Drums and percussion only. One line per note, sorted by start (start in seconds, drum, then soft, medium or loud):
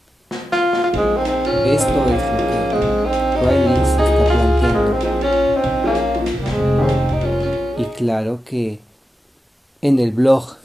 0.31 snare medium
0.53 snare medium
0.73 snare medium
0.94 ride medium
1.25 hi-hat pedal medium
1.25 ride medium
1.45 ride medium
1.88 ride medium
2.08 kick medium
2.08 ride medium
2.19 hi-hat pedal soft
2.39 ride medium
2.51 hi-hat pedal medium
2.70 ride soft
2.82 ride medium
3.13 hi-hat pedal medium
3.13 ride medium
3.32 ride soft
3.44 ride medium
3.75 ride medium
4.07 ride medium
4.26 snare medium
4.26 ride medium
4.38 hi-hat pedal soft
4.57 ride soft
4.69 ride medium
5.01 hi-hat pedal soft
5.01 ride medium
5.21 ride soft
5.32 ride medium
5.64 ride medium
5.95 hi-hat pedal soft
5.95 ride medium
6.14 ride soft
6.26 snare soft
6.26 hi-hat pedal medium
6.26 ride medium
6.46 snare medium
6.46 ride medium
6.89 hi-hat pedal medium
6.89 ride medium
7.09 kick medium
7.09 ride soft
7.21 ride medium
7.40 snare soft
7.40 ride soft
7.53 ride medium
7.83 ride medium
8.15 hi-hat pedal medium
8.35 snare medium